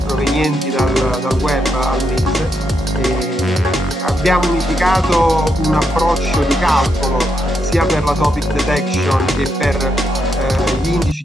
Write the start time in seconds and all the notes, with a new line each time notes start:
Already playing: G#1 F#3 C#4 F#4 C#5 F#5
0.01 tambourine
0.09 cross-stick, closed hi-hat, tambourine
0.18 cross-stick, closed hi-hat
0.27 A1, snare, closed hi-hat, ride
0.35 closed hi-hat
0.44 closed hi-hat, tambourine
0.52 snare
0.61 closed hi-hat, ride
0.70 snare, closed hi-hat
0.79 G#1 C#4 F#4 C#5, kick, closed hi-hat, tambourine
0.87 cross-stick, snare, closed hi-hat
0.96 snare, closed hi-hat, ride
1.13 cross-stick, snare, closed hi-hat, tambourine
1.22 tambourine
1.31 F#1 F5, kick, closed hi-hat, ride
1.38 F5, snare, tambourine
1.48 cross-stick, closed hi-hat, tambourine
1.66 snare, closed hi-hat, ride
1.74 closed hi-hat
1.82 closed hi-hat, tambourine
1.92 snare
2.00 closed hi-hat, ride
2.09 closed hi-hat
2.17 G#1, kick, closed hi-hat, tambourine
2.26 C#4 F#4 C#5, snare, closed hi-hat
2.35 snare, closed hi-hat, ride
2.43 kick
2.52 snare, closed hi-hat, tambourine
2.61 tambourine
2.69 kick, closed hi-hat, ride
2.78 tambourine
2.87 cross-stick, closed hi-hat, tambourine
2.96 cross-stick, closed hi-hat
3.04 A1, snare, closed hi-hat, ride
3.13 closed hi-hat
3.21 closed hi-hat, tambourine
3.31 snare
3.39 F#2, closed hi-hat, ride
3.47 snare, closed hi-hat
3.56 kick, closed hi-hat, tambourine
3.64 C#4 F#4 C#5, cross-stick, snare, closed hi-hat
3.74 F#1, snare, closed hi-hat, ride
3.90 cross-stick, snare, closed hi-hat, tambourine
4.00 tambourine
4.08 F#1, kick, closed hi-hat, ride
4.17 snare, tambourine
4.26 cross-stick, closed hi-hat, tambourine
4.43 snare, closed hi-hat, ride
4.52 closed hi-hat
4.59 snare, closed hi-hat, tambourine
4.68 snare, closed hi-hat
4.77 snare, closed hi-hat, ride
4.86 snare, closed hi-hat
4.94 G#1, kick, snare, closed hi-hat, tambourine
5.03 C#4 F#4 C#5, snare, closed hi-hat
5.12 snare, closed hi-hat, ride
5.21 kick
5.29 snare, closed hi-hat, tambourine
5.38 tambourine
5.47 kick, closed hi-hat, ride
5.56 tambourine
5.64 cross-stick, closed hi-hat, tambourine
5.73 cross-stick, closed hi-hat
5.81 A1, snare, closed hi-hat, ride
5.90 closed hi-hat
5.99 F#1, closed hi-hat, tambourine
6.08 snare
6.16 F#1, closed hi-hat, ride, reverse cymbal
6.25 snare, closed hi-hat
6.33 C#4 F#4 C#5, kick, closed hi-hat, tambourine
6.42 cross-stick, snare, closed hi-hat
6.50 snare, closed hi-hat, ride
6.68 C#2, cross-stick, snare, closed hi-hat, tambourine
6.77 tambourine
6.85 F#1 B3 F#4, kick, closed hi-hat, ride
6.93 F#5, snare, tambourine
7.03 cross-stick, closed hi-hat, tambourine
7.20 snare, closed hi-hat, ride
7.29 closed hi-hat
7.38 closed hi-hat, tambourine
7.47 snare
7.55 closed hi-hat, ride
7.64 closed hi-hat
7.72 G#1, kick, closed hi-hat, tambourine
7.81 C#4 F#4 C#5, snare, closed hi-hat
7.90 snare, closed hi-hat, ride
7.98 kick
8.06 snare, closed hi-hat, tambourine
8.16 tambourine
8.24 kick, closed hi-hat, ride
8.33 tambourine
8.42 cross-stick, closed hi-hat, tambourine
8.50 cross-stick, closed hi-hat
8.59 A1, snare, closed hi-hat, ride
8.68 closed hi-hat
8.77 closed hi-hat, tambourine
8.85 snare
8.93 F#2, closed hi-hat, ride
9.03 snare, closed hi-hat
9.11 kick, closed hi-hat, tambourine
9.20 C#4 F#4 C#5, cross-stick, snare, closed hi-hat
9.28 F#1, snare, closed hi-hat, ride
9.45 cross-stick, snare, closed hi-hat, tambourine
9.55 tambourine
9.63 F#1, kick, closed hi-hat, ride
9.72 snare, tambourine
9.80 cross-stick, closed hi-hat, tambourine
9.97 snare, closed hi-hat, ride
10.07 closed hi-hat
10.15 closed hi-hat, tambourine
10.23 snare
10.33 closed hi-hat, ride
10.41 closed hi-hat
10.50 G#1, kick, closed hi-hat, tambourine
10.59 C#4 F#4 C#5, snare, closed hi-hat
10.67 snare, closed hi-hat, ride
10.76 kick
10.84 snare, closed hi-hat, tambourine
10.93 tambourine
11.02 kick, closed hi-hat, ride